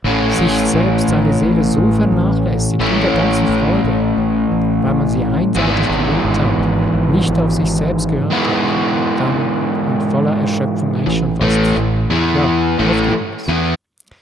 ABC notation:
X:1
M:4/4
L:1/8
Q:1/4=87
K:A
V:1 name="Overdriven electric guitar" clef=bass
[A,,E,A,CE]8 | [A,,E,A,CE]8 | [G,,E,G,B,E]8 | [G,,E,G,B,E]8 |
[A,,E,] [A,,E,A,] [A,,E,] [E,B,E]2 [A,,E,A,] z [E,B,E] |]
V:2 name="Fingered electric bass" clef=bass
A,,, A,,, A,,, A,,, A,,, A,,, A,,,2 | A,,, A,,, A,,, A,,, A,,, A,,, A,,,2 | G,,, G,,, G,,, G,,, G,,, G,,, G,,,2 | z8 |
A,,, A,,, A,,, E,,2 A,,, z E,, |]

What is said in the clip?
sich selbst seine Seele so vernachlässigt in der ganzen Freude, weil man sie einseitig gelebt hat, nicht auf sich selbst gehört hat, dann an voller Erschöpfung eigentlich schon fast ja, aufgeben muss.